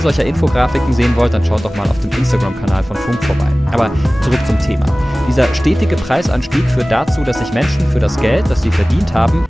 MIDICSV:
0, 0, Header, 1, 7, 480
1, 0, Start_track
1, 0, Key_signature, 4, "minor"
1, 0, Tempo, 550459
1, 409, Time_signature, 4, 2, 24, 8
1, 8248, End_track
2, 0, Start_track
2, 0, Title_t, "Analog synth pad"
2, 0, Program_c, 0, 89
2, 0, Note_on_c, 0, 59, 79
2, 0, Note_on_c, 0, 64, 74
2, 0, Note_on_c, 0, 75, 87
2, 405, Note_off_c, 0, 75, 0
2, 412, Note_on_c, 0, 76, 83
2, 4245, Note_off_c, 0, 76, 0
2, 4250, Note_on_c, 0, 75, 89
2, 8082, Note_on_c, 0, 71, 90
2, 8085, Note_off_c, 0, 75, 0
2, 8248, Note_off_c, 0, 59, 0
2, 8248, Note_off_c, 0, 64, 0
2, 8248, Note_off_c, 0, 71, 0
2, 8248, End_track
3, 0, Start_track
3, 0, Title_t, "Trumpet"
3, 0, Program_c, 1, 56
3, 401, Note_on_c, 1, 71, 99
3, 794, Note_off_c, 1, 71, 0
3, 890, Note_on_c, 1, 73, 90
3, 985, Note_off_c, 1, 73, 0
3, 1035, Note_on_c, 1, 73, 83
3, 1095, Note_off_c, 1, 73, 0
3, 2003, Note_on_c, 1, 71, 96
3, 2170, Note_off_c, 1, 71, 0
3, 2577, Note_on_c, 1, 73, 97
3, 2770, Note_off_c, 1, 73, 0
3, 3527, Note_on_c, 1, 73, 95
3, 3725, Note_off_c, 1, 73, 0
3, 3769, Note_on_c, 1, 76, 100
3, 4158, Note_off_c, 1, 76, 0
3, 4255, Note_on_c, 1, 71, 96
3, 4641, Note_off_c, 1, 71, 0
3, 4726, Note_on_c, 1, 73, 96
3, 4823, Note_off_c, 1, 73, 0
3, 4868, Note_on_c, 1, 73, 85
3, 4931, Note_off_c, 1, 73, 0
3, 5930, Note_on_c, 1, 76, 98
3, 6126, Note_off_c, 1, 76, 0
3, 6170, Note_on_c, 1, 78, 99
3, 6650, Note_off_c, 1, 78, 0
3, 8084, Note_on_c, 1, 71, 99
3, 8248, Note_off_c, 1, 71, 0
3, 8248, End_track
4, 0, Start_track
4, 0, Title_t, "Tine electric piano"
4, 0, Program_c, 2, 4
4, 650, Note_on_c, 2, 64, 78
4, 651, Note_on_c, 2, 61, 85
4, 651, Note_on_c, 2, 71, 95
4, 652, Note_on_c, 2, 63, 80
4, 726, Note_off_c, 2, 61, 0
4, 726, Note_off_c, 2, 64, 0
4, 726, Note_off_c, 2, 71, 0
4, 727, Note_off_c, 2, 63, 0
4, 2569, Note_on_c, 2, 71, 99
4, 2570, Note_on_c, 2, 64, 79
4, 2571, Note_on_c, 2, 61, 84
4, 2571, Note_on_c, 2, 63, 77
4, 2645, Note_off_c, 2, 71, 0
4, 2646, Note_off_c, 2, 61, 0
4, 2646, Note_off_c, 2, 64, 0
4, 2647, Note_off_c, 2, 63, 0
4, 3286, Note_on_c, 2, 63, 67
4, 3287, Note_on_c, 2, 61, 73
4, 3287, Note_on_c, 2, 64, 72
4, 3287, Note_on_c, 2, 68, 83
4, 3410, Note_off_c, 2, 61, 0
4, 3410, Note_off_c, 2, 63, 0
4, 3410, Note_off_c, 2, 64, 0
4, 3410, Note_off_c, 2, 68, 0
4, 3674, Note_on_c, 2, 63, 74
4, 3674, Note_on_c, 2, 64, 69
4, 3675, Note_on_c, 2, 61, 78
4, 3676, Note_on_c, 2, 71, 86
4, 3722, Note_off_c, 2, 63, 0
4, 3723, Note_off_c, 2, 61, 0
4, 3723, Note_off_c, 2, 64, 0
4, 3723, Note_off_c, 2, 71, 0
4, 4486, Note_on_c, 2, 61, 85
4, 4486, Note_on_c, 2, 64, 78
4, 4486, Note_on_c, 2, 71, 94
4, 4487, Note_on_c, 2, 63, 78
4, 4564, Note_off_c, 2, 61, 0
4, 4564, Note_off_c, 2, 63, 0
4, 4564, Note_off_c, 2, 64, 0
4, 4564, Note_off_c, 2, 71, 0
4, 6408, Note_on_c, 2, 63, 84
4, 6408, Note_on_c, 2, 71, 97
4, 6409, Note_on_c, 2, 64, 79
4, 6410, Note_on_c, 2, 61, 86
4, 6485, Note_off_c, 2, 63, 0
4, 6485, Note_off_c, 2, 64, 0
4, 6485, Note_off_c, 2, 71, 0
4, 6486, Note_off_c, 2, 61, 0
4, 7128, Note_on_c, 2, 61, 79
4, 7129, Note_on_c, 2, 63, 70
4, 7129, Note_on_c, 2, 64, 70
4, 7130, Note_on_c, 2, 68, 86
4, 7251, Note_off_c, 2, 61, 0
4, 7251, Note_off_c, 2, 63, 0
4, 7251, Note_off_c, 2, 64, 0
4, 7252, Note_off_c, 2, 68, 0
4, 8248, End_track
5, 0, Start_track
5, 0, Title_t, "Detuned saw bass"
5, 0, Program_c, 3, 39
5, 0, Note_on_c, 3, 40, 93
5, 293, Note_off_c, 3, 40, 0
5, 413, Note_on_c, 3, 37, 100
5, 1116, Note_off_c, 3, 37, 0
5, 1129, Note_on_c, 3, 40, 101
5, 1355, Note_off_c, 3, 40, 0
5, 3196, Note_on_c, 3, 42, 101
5, 3413, Note_off_c, 3, 42, 0
5, 3676, Note_on_c, 3, 37, 102
5, 3994, Note_off_c, 3, 37, 0
5, 4250, Note_on_c, 3, 37, 100
5, 4955, Note_off_c, 3, 37, 0
5, 4968, Note_on_c, 3, 40, 101
5, 5194, Note_off_c, 3, 40, 0
5, 7039, Note_on_c, 3, 37, 98
5, 7495, Note_off_c, 3, 37, 0
5, 7520, Note_on_c, 3, 40, 94
5, 7975, Note_off_c, 3, 40, 0
5, 8093, Note_on_c, 3, 37, 100
5, 8248, Note_off_c, 3, 37, 0
5, 8248, End_track
6, 0, Start_track
6, 0, Title_t, "Fingered electric bass"
6, 0, Program_c, 4, 33
6, 316, Note_on_c, 4, 40, 103
6, 393, Note_off_c, 4, 40, 0
6, 1850, Note_on_c, 4, 35, 100
6, 2075, Note_off_c, 4, 35, 0
6, 2809, Note_on_c, 4, 37, 99
6, 3174, Note_off_c, 4, 37, 0
6, 3434, Note_on_c, 4, 37, 101
6, 3513, Note_off_c, 4, 37, 0
6, 3531, Note_on_c, 4, 32, 97
6, 3655, Note_off_c, 4, 32, 0
6, 4004, Note_on_c, 4, 37, 96
6, 4232, Note_off_c, 4, 37, 0
6, 5686, Note_on_c, 4, 35, 97
6, 5913, Note_off_c, 4, 35, 0
6, 6647, Note_on_c, 4, 37, 101
6, 7013, Note_off_c, 4, 37, 0
6, 8000, Note_on_c, 4, 40, 104
6, 8075, Note_off_c, 4, 40, 0
6, 8248, End_track
7, 0, Start_track
7, 0, Title_t, "Drums"
7, 81, Note_on_c, 9, 36, 69
7, 83, Note_on_c, 9, 38, 39
7, 83, Note_on_c, 9, 42, 66
7, 168, Note_off_c, 9, 36, 0
7, 170, Note_off_c, 9, 38, 0
7, 170, Note_off_c, 9, 42, 0
7, 172, Note_on_c, 9, 42, 68
7, 260, Note_off_c, 9, 42, 0
7, 412, Note_on_c, 9, 36, 127
7, 413, Note_on_c, 9, 42, 80
7, 499, Note_off_c, 9, 36, 0
7, 500, Note_off_c, 9, 42, 0
7, 653, Note_on_c, 9, 46, 60
7, 741, Note_off_c, 9, 46, 0
7, 803, Note_on_c, 9, 42, 38
7, 891, Note_off_c, 9, 42, 0
7, 894, Note_on_c, 9, 39, 127
7, 894, Note_on_c, 9, 42, 82
7, 981, Note_off_c, 9, 39, 0
7, 981, Note_off_c, 9, 42, 0
7, 1041, Note_on_c, 9, 42, 67
7, 1129, Note_off_c, 9, 42, 0
7, 1375, Note_on_c, 9, 38, 51
7, 1375, Note_on_c, 9, 42, 84
7, 1462, Note_off_c, 9, 38, 0
7, 1462, Note_off_c, 9, 42, 0
7, 1523, Note_on_c, 9, 39, 41
7, 1610, Note_off_c, 9, 39, 0
7, 1613, Note_on_c, 9, 36, 117
7, 1613, Note_on_c, 9, 38, 39
7, 1613, Note_on_c, 9, 46, 64
7, 1700, Note_off_c, 9, 38, 0
7, 1700, Note_off_c, 9, 46, 0
7, 1701, Note_off_c, 9, 36, 0
7, 1764, Note_on_c, 9, 42, 40
7, 1851, Note_off_c, 9, 42, 0
7, 1855, Note_on_c, 9, 39, 118
7, 1855, Note_on_c, 9, 42, 78
7, 1942, Note_off_c, 9, 39, 0
7, 1942, Note_off_c, 9, 42, 0
7, 2004, Note_on_c, 9, 42, 67
7, 2091, Note_off_c, 9, 42, 0
7, 2094, Note_on_c, 9, 38, 38
7, 2094, Note_on_c, 9, 42, 68
7, 2182, Note_off_c, 9, 38, 0
7, 2182, Note_off_c, 9, 42, 0
7, 2333, Note_on_c, 9, 36, 127
7, 2335, Note_on_c, 9, 42, 81
7, 2420, Note_off_c, 9, 36, 0
7, 2423, Note_off_c, 9, 42, 0
7, 2577, Note_on_c, 9, 46, 60
7, 2664, Note_off_c, 9, 46, 0
7, 2726, Note_on_c, 9, 38, 38
7, 2726, Note_on_c, 9, 42, 37
7, 2813, Note_off_c, 9, 38, 0
7, 2813, Note_off_c, 9, 42, 0
7, 2816, Note_on_c, 9, 39, 125
7, 2816, Note_on_c, 9, 42, 78
7, 2903, Note_off_c, 9, 39, 0
7, 2903, Note_off_c, 9, 42, 0
7, 2964, Note_on_c, 9, 42, 65
7, 3052, Note_off_c, 9, 42, 0
7, 3294, Note_on_c, 9, 42, 80
7, 3382, Note_off_c, 9, 42, 0
7, 3531, Note_on_c, 9, 36, 114
7, 3536, Note_on_c, 9, 46, 65
7, 3618, Note_off_c, 9, 36, 0
7, 3623, Note_off_c, 9, 46, 0
7, 3682, Note_on_c, 9, 38, 39
7, 3682, Note_on_c, 9, 42, 38
7, 3769, Note_off_c, 9, 38, 0
7, 3769, Note_off_c, 9, 42, 0
7, 3771, Note_on_c, 9, 39, 123
7, 3771, Note_on_c, 9, 42, 77
7, 3859, Note_off_c, 9, 39, 0
7, 3859, Note_off_c, 9, 42, 0
7, 3920, Note_on_c, 9, 36, 67
7, 3920, Note_on_c, 9, 38, 36
7, 3920, Note_on_c, 9, 42, 62
7, 4007, Note_off_c, 9, 36, 0
7, 4007, Note_off_c, 9, 38, 0
7, 4007, Note_off_c, 9, 42, 0
7, 4010, Note_on_c, 9, 42, 67
7, 4098, Note_off_c, 9, 42, 0
7, 4248, Note_on_c, 9, 42, 78
7, 4251, Note_on_c, 9, 36, 125
7, 4335, Note_off_c, 9, 42, 0
7, 4338, Note_off_c, 9, 36, 0
7, 4489, Note_on_c, 9, 46, 66
7, 4576, Note_off_c, 9, 46, 0
7, 4640, Note_on_c, 9, 42, 36
7, 4727, Note_off_c, 9, 42, 0
7, 4732, Note_on_c, 9, 39, 125
7, 4732, Note_on_c, 9, 42, 78
7, 4819, Note_off_c, 9, 39, 0
7, 4819, Note_off_c, 9, 42, 0
7, 4880, Note_on_c, 9, 42, 65
7, 4967, Note_off_c, 9, 42, 0
7, 5210, Note_on_c, 9, 38, 51
7, 5210, Note_on_c, 9, 42, 78
7, 5297, Note_off_c, 9, 38, 0
7, 5297, Note_off_c, 9, 42, 0
7, 5360, Note_on_c, 9, 39, 39
7, 5447, Note_off_c, 9, 39, 0
7, 5451, Note_on_c, 9, 38, 39
7, 5451, Note_on_c, 9, 46, 64
7, 5452, Note_on_c, 9, 36, 107
7, 5539, Note_off_c, 9, 36, 0
7, 5539, Note_off_c, 9, 38, 0
7, 5539, Note_off_c, 9, 46, 0
7, 5600, Note_on_c, 9, 42, 36
7, 5688, Note_off_c, 9, 42, 0
7, 5691, Note_on_c, 9, 39, 118
7, 5691, Note_on_c, 9, 42, 73
7, 5778, Note_off_c, 9, 39, 0
7, 5778, Note_off_c, 9, 42, 0
7, 5840, Note_on_c, 9, 42, 62
7, 5927, Note_off_c, 9, 42, 0
7, 5930, Note_on_c, 9, 38, 37
7, 5930, Note_on_c, 9, 42, 62
7, 6017, Note_off_c, 9, 38, 0
7, 6017, Note_off_c, 9, 42, 0
7, 6171, Note_on_c, 9, 42, 79
7, 6172, Note_on_c, 9, 36, 121
7, 6258, Note_off_c, 9, 42, 0
7, 6259, Note_off_c, 9, 36, 0
7, 6412, Note_on_c, 9, 46, 65
7, 6499, Note_off_c, 9, 46, 0
7, 6559, Note_on_c, 9, 38, 38
7, 6559, Note_on_c, 9, 42, 35
7, 6646, Note_off_c, 9, 38, 0
7, 6646, Note_off_c, 9, 42, 0
7, 6650, Note_on_c, 9, 39, 117
7, 6650, Note_on_c, 9, 42, 76
7, 6738, Note_off_c, 9, 39, 0
7, 6738, Note_off_c, 9, 42, 0
7, 6800, Note_on_c, 9, 42, 64
7, 6887, Note_off_c, 9, 42, 0
7, 7133, Note_on_c, 9, 42, 80
7, 7220, Note_off_c, 9, 42, 0
7, 7372, Note_on_c, 9, 36, 105
7, 7372, Note_on_c, 9, 46, 69
7, 7459, Note_off_c, 9, 46, 0
7, 7460, Note_off_c, 9, 36, 0
7, 7523, Note_on_c, 9, 38, 39
7, 7523, Note_on_c, 9, 42, 36
7, 7610, Note_off_c, 9, 38, 0
7, 7610, Note_off_c, 9, 42, 0
7, 7614, Note_on_c, 9, 39, 110
7, 7614, Note_on_c, 9, 42, 73
7, 7701, Note_off_c, 9, 39, 0
7, 7701, Note_off_c, 9, 42, 0
7, 7761, Note_on_c, 9, 36, 61
7, 7762, Note_on_c, 9, 38, 39
7, 7762, Note_on_c, 9, 42, 61
7, 7848, Note_off_c, 9, 36, 0
7, 7850, Note_off_c, 9, 38, 0
7, 7850, Note_off_c, 9, 42, 0
7, 7852, Note_on_c, 9, 42, 62
7, 7940, Note_off_c, 9, 42, 0
7, 8091, Note_on_c, 9, 42, 81
7, 8093, Note_on_c, 9, 36, 117
7, 8179, Note_off_c, 9, 42, 0
7, 8180, Note_off_c, 9, 36, 0
7, 8248, End_track
0, 0, End_of_file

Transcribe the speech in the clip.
solcher Infografiken sehen wollt, dann schaut doch mal auf dem Instagram-Kanal von Funk vorbei. Aber zurück zum Thema. Dieser stetige Preisanstieg führt dazu, dass sich Menschen für das Geld, das sie verdient haben,